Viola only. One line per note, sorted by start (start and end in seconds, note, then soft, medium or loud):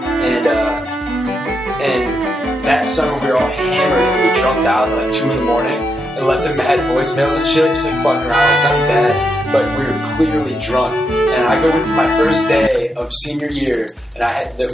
0.04 0.40 D4 medium
0.45 0.81 D4 soft
0.86 1.22 D4 soft
1.27 1.35 G3 medium
1.47 1.55 G3 soft
1.66 1.74 G3 soft
1.87 1.94 G3 medium
2.05 2.13 G3 medium
2.24 2.31 G3 soft
2.43 2.50 A3 medium
2.62 2.70 A3 medium
2.82 2.90 A3 medium
3.01 3.09 A3 medium
3.20 3.27 A3 medium
3.39 3.47 A3 medium
3.59 4.38 F#3 medium
4.37 4.76 G3 medium
4.77 5.77 A3 medium
6.19 6.37 F#4 soft
6.38 6.45 A4 medium
6.57 6.61 G4 medium
6.67 6.79 F#4 medium
6.77 6.97 E4 medium
6.96 7.06 D4 soft
7.07 7.11 F#4 medium
7.16 8.10 E4 medium
8.31 8.71 B4 medium
8.69 8.88 A4 medium
8.89 9.10 F#4 medium
9.09 9.46 G4 medium
9.47 10.27 D4 medium
10.89 11.07 F#4 medium
11.08 11.28 A4 medium
11.27 11.37 G4 medium
11.37 11.46 F#4 medium
11.47 11.68 E4 medium
11.67 11.77 D4 medium
11.76 11.84 F#4 medium
11.84 12.67 E4 medium